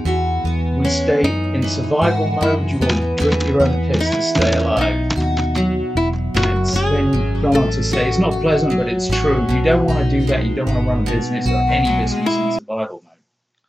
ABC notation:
X:1
M:4/4
L:1/16
Q:"Swing 16ths" 1/4=76
K:F#dor
V:1 name="Nylon-string guitar"
z4 C2 D4 z2 E2 B,2- | B,4 E4 D6 E2 | F2 G4 A2 F6 F2- | F6 z8 E2 |]
V:2 name="Steel-string acoustic guitar" clef=bass
[E,F]2 B,2 G,4 E,2 F2 G,2 E,2 | [E,G]2 B,2 B,2 C2 B,,2 F2 F,4 | F,,2 C2 F,2 A,2 F,,2 F2 F,2 C2 | B,,2 D2 G,2 B,2 B,,2 F2 G,4 |]
V:3 name="Cello" clef=bass
z16 | z16 | z16 | z8 z3 D, F, G,3 |]
V:4 name="Fingered electric bass" clef=bass
E,,2 E,,4 F,,4 G,,2 F,,2 E,,2 | E,,2 E,,3 z E,,2 B,,,2 D,,4 E,,,2 | F,,,2 F,,,2 G,,,2 A,,,8 A,,,2 | B,,,2 B,,,4 G,,,3 z B,,,4 z2 |]